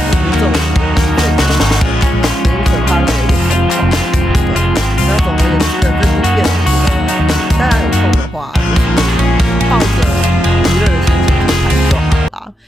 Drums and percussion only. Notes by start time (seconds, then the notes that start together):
0.12 kick, hi-hat pedal, ride
0.33 clap, ride
0.55 snare, clap, ride
0.76 kick, ride
0.97 kick, snare
1.18 snare
1.39 snare, clap
1.50 snare
1.60 snare
1.71 snare
1.81 kick, crash
2.02 kick, clap, closed hi-hat
2.24 snare, clap, closed hi-hat
2.45 kick, closed hi-hat
2.66 kick, snare, closed hi-hat
2.87 closed hi-hat
3.08 snare, clap, closed hi-hat
3.29 kick, open hi-hat
3.51 closed hi-hat
3.71 clap, closed hi-hat
3.92 snare, clap, closed hi-hat
4.14 kick, closed hi-hat
4.35 kick, closed hi-hat
4.56 closed hi-hat
4.77 snare, clap, closed hi-hat
4.98 open hi-hat
5.19 kick, closed hi-hat
5.39 kick, clap, closed hi-hat
5.61 snare, clap, closed hi-hat
5.82 kick, closed hi-hat
6.03 kick, snare, closed hi-hat
6.24 closed hi-hat
6.45 snare, clap, closed hi-hat
6.66 open hi-hat
6.87 kick, closed hi-hat
7.08 closed hi-hat
7.30 snare, clap, closed hi-hat
7.50 kick, closed hi-hat
7.71 kick, snare, closed hi-hat
7.93 closed hi-hat
8.13 kick, crash
8.55 kick, crash
8.76 kick, ride
8.98 snare, clap, ride
9.19 ride
9.40 kick, snare, ride
9.61 ride
9.81 snare, clap, ride
10.02 kick, open hi-hat, ride
10.23 hi-hat pedal, ride
10.44 ride
10.65 snare, clap, ride
10.86 kick, ride
11.07 kick, ride
11.28 kick, ride
11.49 snare, clap, ride
11.70 open hi-hat, ride
11.91 kick, hi-hat pedal, ride
12.11 kick, ride